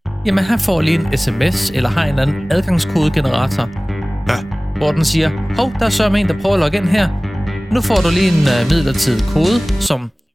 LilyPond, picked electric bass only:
\new Staff \with { instrumentName = "Picked electric bass" } { \clef bass \time 4/4 \key c \lydian \tempo 4 = 122 g,,8 g,16 r16 g,,8 g,8 g,,8 g,16 g,,16 g,16 r16 g,,16 g,16 | g,,8 g,16 r16 g,,8 g,8 g,,8 g,16 g,,16 g,16 r16 g,,16 g,16 | g,,8 g,16 r16 g,,8 g,8 g,,8 g,16 g,,16 g,16 r16 g,,16 g,16 | g,,8 g,16 r16 g,,8 g,8 g,,8 g,16 g,,16 g,16 r16 g,,16 g,16 |
g,8 g8 g,8 g16 r16 g,8 g8 g,8 g8 | }